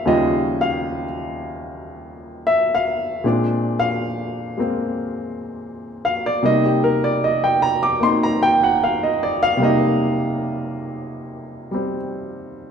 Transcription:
0.00 3.25 D#3 soft
0.00 3.25 A#3 soft
0.00 3.26 G4 soft
0.00 2.47 E5 medium
0.00 0.61 F5 medium
0.05 3.24 D#2 medium
0.05 3.24 C#3 medium
0.05 3.24 G3 medium
0.05 3.24 F4 medium
0.05 0.56 D#5 medium
0.61 1.03 F5 medium
2.47 2.71 E5 medium
2.75 3.22 F5 medium
3.24 6.42 A#2 soft
3.24 4.56 G#3 soft
3.24 4.58 C4 soft
3.24 6.43 D4 medium
3.24 3.75 D5 medium
3.79 4.05 F5 medium
4.57 6.42 G#3 soft
4.57 6.42 A#3 soft
4.57 6.43 C4 soft
6.05 6.23 F5 medium
6.26 6.40 D5 medium
6.43 9.55 C3 soft
6.43 9.57 G3 soft
6.43 7.99 A#3 soft
6.43 8.02 D#4 medium
6.43 6.70 D#5 medium
6.66 6.93 G4 soft
6.84 7.02 A#4 medium
7.04 7.19 D5 medium
7.24 7.49 D#5 medium
7.44 7.72 G5 medium
7.62 7.81 A#5 medium
7.83 7.98 D6 medium
8.00 9.59 A#3 soft
8.00 9.60 C4 soft
8.00 9.61 D#4 soft
8.00 8.28 C6 medium
8.23 8.52 A#5 medium
8.43 8.61 G5 medium
8.63 8.78 F#5 medium
8.84 9.08 F5 medium
9.03 9.31 D#5 medium
9.23 9.41 D5 medium
9.43 9.57 F5 loud
9.57 12.71 C3 medium
9.57 11.70 G3 soft
9.57 12.71 A#3 medium
9.62 12.71 D#4 medium
9.62 11.95 D#5 medium
11.71 12.71 G3 soft
11.71 12.71 C4 soft

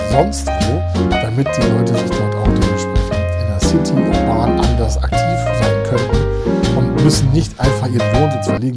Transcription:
0.00 0.11 C5 medium
0.00 0.13 D#5 medium
0.11 0.59 C#2 medium
0.11 0.20 C#5 medium
0.11 0.21 F5 medium
0.11 brush sweep soft
0.11 kick soft
0.11 snare soft
0.47 0.92 D#5 medium
0.47 0.93 G5 medium
0.60 1.09 F2 medium
0.60 kick soft
0.60 snare medium
0.60 hi-hat pedal medium
0.94 1.09 F#3 medium
0.94 1.10 A#3 medium
0.94 1.10 C#4 medium
0.94 1.11 F4 medium
0.94 snare soft
1.10 1.59 D#2 medium
1.10 1.21 D#5 medium
1.10 1.19 F#5 loud
1.10 brush sweep soft
1.10 kick soft
1.10 snare soft
1.46 1.62 C5 medium
1.46 1.62 D#5 medium
1.60 2.10 A#2 medium
1.60 2.11 F#3 medium
1.60 2.11 A#3 medium
1.60 2.12 C#4 medium
1.60 2.12 F4 medium
1.60 1.94 A#4 medium
1.60 1.93 C#5 medium
1.60 kick soft
1.60 snare medium
1.60 hi-hat pedal medium
1.94 2.03 C5 medium
1.94 1.99 D#5 medium
1.94 snare soft
2.10 2.60 G#2 medium
2.10 2.61 C5 medium
2.10 brush sweep soft
2.10 kick soft
2.10 snare soft
2.14 2.60 G#4 medium
2.45 2.60 F#3 medium
2.45 2.61 A#3 medium
2.45 2.61 C4 medium
2.45 2.61 D#4 medium
2.45 kick medium
2.61 3.10 F#2 medium
2.61 3.09 C5 medium
2.61 kick soft
2.61 snare medium
2.61 hi-hat pedal medium
2.67 3.11 G#4 medium
2.96 kick medium
2.96 snare soft
3.11 3.60 F2 medium
3.11 3.60 C5 medium
3.11 3.58 D#5 medium
3.11 brush sweep medium
3.11 kick soft
3.11 snare soft
3.61 4.10 D#2 medium
3.61 3.93 E3 medium
3.61 3.93 G3 medium
3.61 3.94 B3 medium
3.61 3.94 D4 medium
3.61 kick soft
3.61 snare medium
3.61 hi-hat pedal medium
3.96 4.40 F3 medium
3.96 4.40 G#3 medium
3.96 4.41 C4 medium
3.96 4.41 D#4 medium
3.96 4.11 C5 medium
3.96 4.13 D#5 medium
4.11 4.61 C#2 medium
4.11 4.44 C#5 medium
4.11 4.43 F5 medium
4.11 brush sweep soft
4.11 kick soft
4.11 snare soft
4.46 4.61 F3 medium
4.46 4.61 G#3 medium
4.46 4.62 C4 medium
4.46 4.62 F4 medium
4.46 4.93 D#5 medium
4.46 4.93 G5 medium
4.62 5.11 C2 medium
4.62 kick soft
4.62 snare medium
4.62 hi-hat pedal medium
5.12 5.61 A#1 medium
5.12 5.44 C#5 medium
5.12 5.47 F5 loud
5.12 brush sweep soft
5.12 kick soft
5.12 snare soft
5.46 5.63 C5 medium
5.46 5.63 D#5 medium
5.61 6.11 G#1 medium
5.61 5.93 C#5 medium
5.61 kick soft
5.61 snare medium
5.61 hi-hat pedal soft
5.65 5.95 A#4 medium
5.95 6.00 C5 medium
5.95 snare soft
6.00 6.05 G#4 medium
6.09 6.44 G1 medium
6.09 6.91 A#4 medium
6.09 brush sweep soft
6.09 kick soft
6.09 snare soft
6.13 6.93 G4 medium
6.45 6.92 F3 medium
6.45 6.93 G3 medium
6.45 6.93 A#3 medium
6.45 6.93 C#4 medium
6.45 muted upright bass stroke soft
6.63 7.11 A#1 medium
6.63 kick soft
6.63 snare medium
6.63 hi-hat pedal medium
6.95 7.10 D#3 medium
6.95 7.11 G3 medium
6.95 7.11 A#3 medium
6.95 7.11 D#4 medium
6.95 snare soft
7.13 7.44 G#1 medium
7.13 brush sweep soft
7.13 kick soft
7.13 snare soft
7.47 muted upright bass stroke soft
7.63 8.12 G#2 medium
7.63 7.73 G#4 medium
7.63 7.73 C5 medium
7.63 kick soft
7.63 snare medium
7.63 hi-hat pedal medium
7.98 8.13 C5 medium
7.98 8.13 D#5 medium
7.98 snare soft
8.13 8.57 G2 medium
8.13 8.45 D#5 medium
8.13 8.45 G5 loud
8.13 brush sweep soft
8.13 kick soft
8.13 snare soft
8.47 8.57 D#3 medium
8.47 8.57 G3 medium
8.47 8.57 A#3 medium
8.47 8.57 C4 medium
8.47 8.57 C5 medium
8.47 8.57 D#5 medium

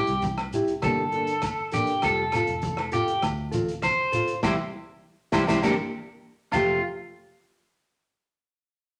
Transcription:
0.00 0.13 C4 soft
0.00 0.12 E4 medium
0.00 0.12 G4 medium
0.00 0.22 G4 medium
0.07 0.79 C2 medium
0.07 closed hi-hat soft
0.22 kick medium
0.22 closed hi-hat soft
0.22 high conga medium
0.22 shekere medium
0.37 cross-stick medium
0.37 low agogo medium
0.53 0.73 C4 soft
0.53 0.72 E4 medium
0.53 0.72 G4 medium
0.53 closed hi-hat soft
0.53 shekere medium
0.68 closed hi-hat soft
0.68 shekere soft
0.82 1.99 G1 loud
0.82 1.02 G3 medium
0.82 1.02 A#3 medium
0.82 1.02 D4 medium
0.82 1.70 A4 medium
0.82 1.02 A4 medium
0.82 kick medium
0.82 cross-stick medium
0.82 closed hi-hat soft
0.82 muted conga soft
0.82 high conga medium
0.82 low conga medium
0.82 low agogo medium
0.82 shekere medium
1.12 1.33 A#3 soft
1.12 1.32 D4 medium
1.12 1.31 A4 soft
1.12 closed hi-hat soft
1.27 closed hi-hat medium
1.27 shekere soft
1.42 kick medium
1.42 cross-stick medium
1.42 closed hi-hat medium
1.42 low agogo medium
1.42 shekere medium
1.72 1.92 A#3 soft
1.72 1.92 D4 medium
1.72 2.03 G4 medium
1.72 1.91 A4 medium
1.72 closed hi-hat medium
1.72 muted conga soft
1.72 high conga medium
1.72 shekere medium
1.87 closed hi-hat medium
1.87 shekere soft
2.02 2.45 F1 medium
2.02 2.21 G3 medium
2.02 2.21 C4 medium
2.02 2.22 F4 medium
2.02 2.90 A4 medium
2.02 2.22 A4 medium
2.02 kick medium
2.02 cross-stick medium
2.02 closed hi-hat medium
2.02 low agogo medium
2.02 shekere medium
2.32 2.53 C4 soft
2.32 2.52 F4 medium
2.32 2.52 A4 medium
2.32 cross-stick medium
2.32 closed hi-hat medium
2.32 muted conga soft
2.32 low agogo medium
2.32 shekere medium
2.47 3.19 F1 medium
2.47 closed hi-hat soft
2.62 kick medium
2.62 closed hi-hat medium
2.62 high conga medium
2.62 shekere medium
2.77 cross-stick medium
2.77 low agogo medium
2.92 3.12 C4 soft
2.92 3.12 F4 soft
2.92 3.22 G4 medium
2.92 3.11 A4 medium
2.92 closed hi-hat medium
2.92 shekere loud
3.08 closed hi-hat medium
3.22 4.39 D2 loud
3.22 kick loud
3.22 cross-stick medium
3.22 closed hi-hat medium
3.22 muted conga soft
3.22 low agogo medium
3.22 shekere medium
3.51 3.72 C4 medium
3.51 3.72 F4 medium
3.51 3.71 A4 medium
3.51 closed hi-hat medium
3.51 high conga medium
3.51 shekere medium
3.68 closed hi-hat medium
3.68 shekere soft
3.82 4.39 C5 loud
3.82 kick medium
3.82 cross-stick medium
3.82 closed hi-hat medium
3.82 high conga medium
3.82 low agogo medium
3.82 shekere medium
4.12 4.32 C4 soft
4.12 4.32 F4 soft
4.12 4.31 A4 medium
4.12 closed hi-hat medium
4.12 muted conga soft
4.12 shekere loud
4.28 closed hi-hat soft
4.28 shekere soft
4.43 4.55 C2 loud
4.43 4.53 G3 medium
4.43 4.53 C4 loud
4.43 4.53 E4 loud
4.43 4.53 G4 loud
4.43 4.53 C5 medium
4.43 kick medium
4.43 snare medium
4.43 high conga loud
4.43 low agogo medium
4.43 shekere loud
5.32 5.45 C2 loud
5.32 5.42 G3 loud
5.32 5.42 C4 loud
5.32 5.42 E4 medium
5.32 5.43 E4 loud
5.32 5.43 G4 loud
5.32 5.43 C5 loud
5.32 kick medium
5.32 snare medium
5.32 high conga loud
5.32 low agogo loud
5.32 shekere loud
5.47 5.60 C2 medium
5.47 5.57 G3 medium
5.47 5.57 C4 medium
5.47 5.58 E4 loud
5.47 5.58 G4 loud
5.47 5.58 C5 medium
5.47 kick medium
5.47 snare medium
5.47 high conga loud
5.47 low agogo loud
5.47 shekere loud
5.62 5.75 G1 loud
5.62 5.73 A#3 medium
5.62 5.73 D4 medium
5.62 5.73 G4 loud
5.62 5.73 A4 medium
5.62 5.73 A#4 medium
5.62 kick medium
5.62 snare medium
5.62 high conga medium
5.62 low agogo loud
5.62 shekere loud
6.52 6.81 F1 medium
6.52 6.77 F3 medium
6.52 6.78 A3 medium
6.52 6.78 C4 medium
6.52 6.81 F4 medium
6.52 6.78 G4 medium
6.52 kick medium
6.52 crash medium
6.52 muted conga medium
6.52 low agogo loud
6.52 shekere medium

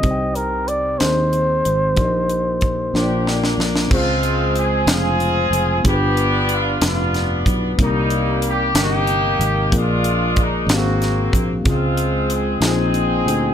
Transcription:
0.00 0.96 C2 medium
0.00 0.96 C3 medium
0.00 0.98 C4 medium
0.00 0.99 D#4 soft
0.00 1.00 G4 medium
0.00 1.00 C5 soft
0.00 0.37 D#5 medium
0.00 kick medium
0.00 closed hi-hat medium
0.04 0.11 D5 soft
0.11 1.04 G5 medium
0.35 0.69 A#4 medium
0.35 closed hi-hat soft
0.68 1.00 D5 medium
0.68 closed hi-hat soft
0.99 1.61 D#2 medium
0.99 1.94 D#3 medium
0.99 1.97 C4 medium
0.99 1.95 D#4 soft
0.99 1.98 G#4 medium
0.99 1.07 A#4 soft
0.99 3.26 C5 medium
0.99 1.98 D#5 medium
0.99 snare medium
0.99 closed hi-hat medium
1.08 2.01 C5 soft
1.33 closed hi-hat soft
1.65 1.95 G#1 medium
1.65 closed hi-hat soft
1.95 2.90 A#1 medium
1.95 2.90 A#2 medium
1.95 2.92 A#3 medium
1.95 2.94 D#4 medium
1.95 2.94 G4 medium
1.95 2.94 A#4 medium
1.95 2.04 D5 medium
1.95 kick medium
1.95 closed hi-hat medium
2.04 2.98 D#5 medium
2.29 closed hi-hat soft
2.61 kick medium
2.61 closed hi-hat soft
2.93 3.55 A#1 medium
2.93 3.88 A#2 medium
2.93 3.91 A#3 medium
2.93 3.88 A#3 medium
2.93 3.91 D4 medium
2.93 3.88 D4 medium
2.93 3.90 F4 medium
2.93 3.55 G4 medium
2.93 3.92 A#4 medium
2.93 3.02 C#5 medium
2.93 snare soft
3.03 3.96 D5 medium
3.27 snare medium
3.44 snare medium
3.58 3.88 A#1 medium
3.58 snare medium
3.76 snare medium
3.88 4.84 C#2 loud
3.88 4.84 C#3 medium
3.88 5.80 G#3 medium
3.88 5.79 C4 medium
3.88 5.81 F4 soft
3.88 kick loud
3.88 crash medium
3.92 4.85 G#3 medium
3.92 4.85 C4 medium
3.92 4.53 F4 medium
3.92 5.82 G#4 medium
3.92 5.82 C5 medium
4.23 closed hi-hat soft
4.56 4.88 G#4 loud
4.56 closed hi-hat soft
4.87 5.48 F1 medium
4.87 5.82 C4 medium
4.87 5.81 F4 medium
4.87 5.82 G#4 loud
4.87 snare loud
4.87 closed hi-hat medium
5.20 closed hi-hat soft
5.51 5.81 F1 medium
5.51 closed hi-hat medium
5.82 6.77 G1 medium
5.82 6.77 G2 medium
5.82 7.73 B3 medium
5.82 7.74 D4 medium
5.82 7.74 F4 medium
5.82 7.75 G4 medium
5.82 kick loud
5.82 closed hi-hat medium
5.87 6.79 B3 medium
5.87 6.79 D4 medium
5.87 6.50 G4 medium
5.87 5.93 G#4 medium
5.94 7.79 B4 medium
6.17 closed hi-hat soft
6.49 6.83 F4 medium
6.49 closed hi-hat soft
6.81 7.42 F1 medium
6.81 7.76 D4 medium
6.81 7.44 F4 medium
6.81 snare loud
6.81 closed hi-hat loud
6.86 7.77 B3 medium
7.14 snare soft
7.14 closed hi-hat soft
7.46 7.76 B1 medium
7.46 kick medium
7.46 closed hi-hat medium
7.77 8.71 C2 loud
7.77 8.72 C3 medium
7.77 9.67 A#3 medium
7.77 9.68 C4 medium
7.77 9.69 D#4 medium
7.77 kick loud
7.77 closed hi-hat medium
7.81 8.73 G3 medium
7.81 8.73 A#3 medium
7.81 8.41 D#4 loud
7.81 9.70 G4 medium
7.81 9.70 A#4 medium
8.10 closed hi-hat soft
8.42 closed hi-hat medium
8.50 8.79 G4 loud
8.75 9.36 G1 medium
8.75 snare loud
8.75 closed hi-hat loud
8.81 9.71 A#3 medium
8.81 9.71 D#4 medium
8.81 9.72 G4 loud
9.07 closed hi-hat soft
9.39 9.69 G#1 medium
9.39 closed hi-hat medium
9.71 10.65 A#1 loud
9.71 10.65 A#2 medium
9.71 10.67 A#3 medium
9.71 9.79 C4 soft
9.71 10.69 F4 medium
9.71 10.69 G#4 medium
9.71 10.70 A#4 medium
9.71 kick loud
9.71 closed hi-hat medium
9.76 10.67 G#3 medium
9.76 10.67 D4 medium
9.76 10.40 F4 medium
9.76 10.72 D5 medium
10.04 closed hi-hat medium
10.36 kick loud
10.36 closed hi-hat medium
10.43 10.72 D#4 medium
10.67 11.28 G#1 loud
10.67 11.62 G#2 medium
10.67 11.65 A#3 medium
10.67 11.63 C4 medium
10.67 11.66 F#4 medium
10.67 11.66 F5 medium
10.67 snare loud
10.67 closed hi-hat medium
10.71 11.52 A#3 medium
10.71 11.52 C4 medium
10.71 10.76 G4 medium
10.76 11.37 F#4 medium
10.76 11.65 G#4 medium
11.02 snare soft
11.02 closed hi-hat soft
11.33 11.63 A#1 medium
11.33 kick medium
11.33 closed hi-hat medium
11.64 12.58 C#2 medium
11.64 12.58 C#3 medium
11.64 12.62 G#3 medium
11.64 12.59 C4 medium
11.64 12.61 F4 medium
11.64 12.62 G#4 medium
11.64 kick loud
11.64 closed hi-hat medium
11.69 12.60 G#3 medium
11.69 12.60 C4 medium
11.69 12.29 F4 medium
11.97 closed hi-hat medium
12.30 12.64 G#4 medium
12.30 closed hi-hat medium
12.60 13.22 A#1 medium
12.60 13.54 A#2 medium
12.60 13.54 A#3 medium
12.60 13.54 C4 medium
12.60 13.54 D#4 medium
12.60 13.54 F4 medium
12.60 13.54 G#4 medium
12.60 snare medium
12.60 closed hi-hat medium
12.65 13.54 C4 medium
12.65 13.54 D#4 medium
12.65 13.54 G#4 medium
12.94 closed hi-hat soft
13.26 13.54 D2 medium
13.26 closed hi-hat medium

